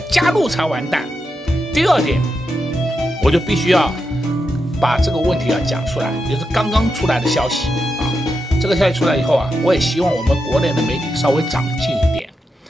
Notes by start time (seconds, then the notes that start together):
Already playing: D5
0.10 B2
0.21 D3 B3 C#4 F#4, snare, closed hi-hat
0.47 B2 E4 F#5, closed hi-hat
0.73 D3 B3 C#4
0.97 F#4
1.24 D5
1.47 B2 E4, kick, closed hi-hat
1.73 B2, closed hi-hat
1.97 E3 B3 C4 D4 C5, snare, closed hi-hat
2.11 B2
2.23 snare, closed hi-hat
2.35 B2
2.47 E3 B3 D4 E4 D5, closed hi-hat
2.73 B2 E5, closed hi-hat
2.98 B2 E4 G5, snare, closed hi-hat
3.21 B2 D4 F#5, kick, closed hi-hat
3.48 B2 E3 F#3 D4 E4, closed hi-hat
3.73 F#4, snare, closed hi-hat
3.86 F#3
3.98 D4, closed hi-hat
4.10 B2
4.23 E3 F#3 D4, closed hi-hat
4.48 B2 C#4, closed hi-hat
4.73 B2 E5, closed hi-hat
4.98 B2 E4, kick, closed hi-hat
5.23 B2 G#3 B3 C#4, closed hi-hat
5.48 C#4, snare, closed hi-hat
5.61 B2
5.75 closed hi-hat
5.87 B2
5.99 G#3 B3 C#4 E4 G#5, closed hi-hat
6.25 B2, closed hi-hat
6.49 B2 E4 G#5, closed hi-hat
6.75 B2 D3 B3 C#4 D4 F#5, kick, closed hi-hat
7.00 B2 E4 A5, closed hi-hat
7.25 F#4 B5, snare, closed hi-hat
7.39 D3
7.50 D3 B3 C#4 D4 G#5, closed hi-hat
7.63 B2
7.76 snare
8.00 B2 C#4, snare
8.13 snare
8.26 B2 F#5, snare
8.51 B2 E4, kick, closed hi-hat
8.76 B2, closed hi-hat
9.00 E3 B3 C4 D4 E5, snare, closed hi-hat
9.15 B2
9.27 closed hi-hat
9.40 B2
9.51 E3 B3 D4 E4 F#5, closed hi-hat
9.76 B2 G5, closed hi-hat
10.01 B2 E4 B5, closed hi-hat
10.26 B2 D4 A5, kick, closed hi-hat
10.51 B2 E3 F#3 D4 E4, snare, closed hi-hat
10.77 F#4, snare, closed hi-hat
10.89 F#3
11.02 D4 F#5, closed hi-hat
11.14 B2
11.27 E3 F#3 D4, closed hi-hat
11.52 B2 C#4, closed hi-hat
11.77 B2 E5, closed hi-hat
12.02 B2 E4, kick, closed hi-hat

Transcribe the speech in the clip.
加入才完蛋。第二点，我就必须要把这个问题啊讲出来，也是刚刚出来的消息啊。这个消息出来以后啊，我也希望我们国内的媒体稍微长进一点。